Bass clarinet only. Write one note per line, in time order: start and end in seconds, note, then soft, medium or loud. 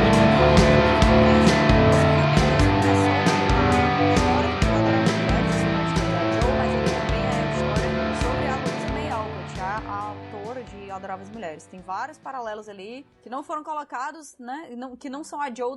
0.00 0.27 C2 medium
0.36 0.54 D2 medium
0.58 0.94 D2 medium
1.02 1.58 D2 medium
1.69 2.25 F2 medium
2.37 2.61 D2 medium
2.59 2.78 G2 medium
2.83 3.16 G2 medium
3.50 3.87 E2 medium
3.96 4.14 G2 loud
4.17 4.54 E2 medium
4.62 5.18 A2 medium
5.30 5.85 C2 medium
5.97 6.15 A2 medium
6.20 6.38 A2 medium
6.41 6.97 D2 loud
7.09 7.46 C2 medium
7.52 7.71 D2 medium
7.76 8.13 D2 medium
8.21 8.54 D2 medium
8.88 9.44 F2 medium
9.55 9.79 D2 medium
9.78 9.96 G2 medium
10.00 10.55 G2 loud
10.67 11.04 E2 medium
11.11 11.30 G2 medium
11.34 11.71 G2 loud
11.78 12.34 A2 medium
12.46 13.01 C2 medium
13.13 13.32 G2 medium
13.34 13.54 A2 medium